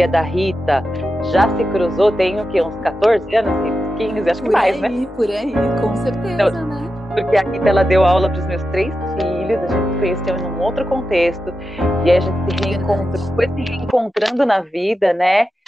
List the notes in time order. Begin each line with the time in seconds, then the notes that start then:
Already playing: F1 F2 C4 D#4 F4 A4 C5
0.85 D#4 C5
1.02 G4 D#5
1.20 D#4 C5
1.34 G#1 G#2 C4 D#4 G4 G#4 C5
3.45 G#1 G#2 C4 D#4 F4 G4 C5
3.54 G#4
5.53 A#1 A#2 C#4 F4 G#4 A#4 C#5
7.10 G#4 F5
7.28 F4 C#5
7.46 C#4 A#4
7.61 D#2 D#3 C#4 D#4 F4 A#4 C#5
7.69 G4
9.01 A#4 G5
9.18 G4 D#5
9.53 F4 C#5
9.69 G#1 G#2 C4 D#4 G4 G#4 C5
11.78 F1 F2 C4 D#4 F4 G#4 C5